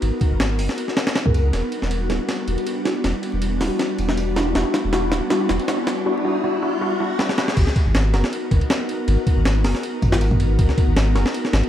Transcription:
0.02 sub bass G#1, ride
0.21 kick, ride
0.31 sub bass G#1
0.40 snare, ride
0.59 sub bass F#1, open hi-hat
0.69 snare
0.78 ride
0.88 snare
0.97 snare, ride
1.07 snare, ride
1.15 snare, ride
1.26 sub bass C#2, synth stab B3 F#4 G#4 A#4, kick
1.34 sub bass C#2, ride
1.53 sub bass E1, snare, ride, riser
1.72 ride
1.82 sub bass E1, snare
1.91 ride
2.10 sub bass D1, synth stab G3 D4 E4 F#4, snare, ride
2.29 snare, ride
2.47 sub bass E1, ride
2.58 ride
2.66 ride
2.85 synth stab G3 D4 E4 F#4, snare, ride
3.04 sub bass E1, snare, ride
3.23 ride
3.33 sub bass E1
3.42 ride
3.61 sub bass D1, synth stab G3 D4 E4 F#4, snare, open hi-hat
3.79 snare, ride
3.98 sub bass E1, ride
4.09 snare
4.17 ride
4.36 synth stab G3 D4 E4 F#4, snare, ride
4.55 sub bass E1, synth stab G3 D4 E4 F#4, snare, ride
4.74 snare, ride
4.84 sub bass E1
4.93 synth stab G3 D4 E4 F#4, snare, ride
5.12 sub bass D1, snare, ride
5.30 synth stab G3 D4 E4 F#4, snare, ride
5.49 sub bass E1, snare, ride
5.60 ride
5.68 synth stab G3 D4 E4 F#4, snare, ride
5.87 snare, ride
6.06 synth stab G3 D4 E4 F#4
6.25 synth stab G3 D4 E4 F#4
6.44 synth stab G3 D4 E4 F#4
6.62 synth stab G3 D4 E4 F#4
6.81 synth stab G3 D4 E4 F#4
7.00 synth stab G3 D4 E4 F#4
7.19 synth stab G3 D4 E4 F#4, snare
7.29 snare
7.38 synth stab G3 D4 E4 F#4, snare
7.48 snare
7.57 sub bass G#1, kick, crash, ride
7.67 snare
7.76 kick, ride
7.86 sub bass G#1
7.95 snare, ride
8.13 sub bass F#1, synth stab B3 F#4 G#4 A#4, snare, ride
8.24 snare
8.33 ride
8.51 sub bass G#1, kick, ride
8.61 ride
8.70 snare, ride
8.89 ride
9.08 sub bass G#1, ride
9.27 kick, ride
9.37 sub bass G#1
9.45 snare, ride
9.64 sub bass F#1, synth stab B3 F#4 G#4 A#4, snare, open hi-hat
9.75 snare
9.83 ride
10.02 sub bass G#1, kick, ride
10.12 snare
10.21 ride
10.31 kick
10.40 ride
10.59 sub bass G#1, kick, ride
10.69 snare
10.78 kick, ride
10.88 sub bass G#1
10.97 snare, ride
11.15 sub bass F#1, synth stab B3 F#4 G#4 A#4, snare, ride
11.26 snare
11.34 ride
11.45 snare
11.53 sub bass G#1, snare, ride
11.63 ride

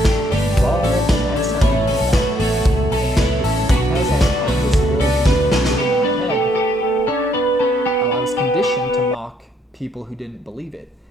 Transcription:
Already playing: fingered electric bass A1, twelve-string acoustic guitar A3 D4 G4, soft synth lead A4
0.05 clean electric guitar D4 G4, kick, snare, closed hi-hat
0.31 fingered electric bass G1, twelve-string acoustic guitar G3 A3 D4 G4, clean electric guitar B3 G4, soft synth lead D5, open hi-hat
0.57 fingered electric bass B1, kick, closed hi-hat
0.82 fingered electric bass A1, twelve-string acoustic guitar G3 A3 D4 G4, clean electric guitar C#4 A4, open hi-hat
1.08 fingered electric bass B1, twelve-string acoustic guitar G3 A3 D4 G4, clean electric guitar D4 B4, soft synth lead D5, kick, snare, closed hi-hat
1.35 fingered electric bass A1, clean electric guitar C#4 A4, open hi-hat
1.47 twelve-string acoustic guitar A3 D4 G4
1.60 fingered electric bass A1, twelve-string acoustic guitar A3 B3 E4 A4 C#5, clean electric guitar A3 E4, soft synth lead C#5, kick, closed hi-hat
1.87 clean electric guitar C#4 A4, open hi-hat
2.00 fingered electric bass B1, twelve-string acoustic guitar E4 A4 C#5
2.13 clean electric guitar A3 F#4, soft synth lead B4, kick, snare, closed hi-hat
2.39 fingered electric bass A1, clean electric guitar A3 F#4, twelve-string acoustic guitar B3 E4 A4 C#5, soft synth lead A4, open hi-hat
2.65 fingered electric bass C#2, kick, closed hi-hat
2.90 fingered electric bass B1, twelve-string acoustic guitar B3 E4 A4 C#5, clean electric guitar C#4 A4, open hi-hat
3.17 fingered electric bass C#2, twelve-string acoustic guitar B3 E4 A4 C#5, clean electric guitar E4 B4, kick, snare, closed hi-hat
3.44 fingered electric bass A1, clean electric guitar C#4 A4, open hi-hat
3.56 twelve-string acoustic guitar E4 A4 C#5
3.69 fingered electric bass B1, twelve-string acoustic guitar B2 F#3 B3 D4 F#4 B4, clean electric guitar B3 F#4, kick, closed hi-hat
3.95 clean electric guitar C#4 A4, open hi-hat
4.08 fingered electric bass C#2, twelve-string acoustic guitar B3 D4 F#4 B4
4.21 clean electric guitar B3 F#4, soft synth lead D5, kick, snare, closed hi-hat
4.47 fingered electric bass B1, clean electric guitar A3 F#4, twelve-string acoustic guitar B3 D4 F#4 B4, soft synth lead B4, open hi-hat
4.73 fingered electric bass D2, soft synth lead A4, kick, closed hi-hat
4.99 fingered electric bass C#2, twelve-string acoustic guitar B3 D4 F#4 B4, clean electric guitar C#4 A4, soft synth lead D5, open hi-hat
5.25 fingered electric bass D2, twelve-string acoustic guitar B3 D4 F#4 B4, clean electric guitar D4 B4, soft synth lead B4, kick, snare
5.52 fingered electric bass B1, clean electric guitar C#4 A4, snare
5.63 twelve-string acoustic guitar B3 D4 F#4 B4, snare
5.77 clean electric guitar B3 G4, soft synth lead B4
6.04 clean electric guitar D4 B4
6.29 clean electric guitar B3 G4, soft synth lead A4
6.55 clean electric guitar B3 G4
6.82 soft synth lead A4
7.07 clean electric guitar C#4 A4, soft synth lead D5
7.33 clean electric guitar D4 B4, soft synth lead B4
7.59 clean electric guitar C#4 A4, soft synth lead B4
7.85 clean electric guitar B3 G4
8.11 clean electric guitar D4 B4
8.36 clean electric guitar B3 G4, soft synth lead B4
8.63 clean electric guitar B3 G4
8.89 soft synth lead B4

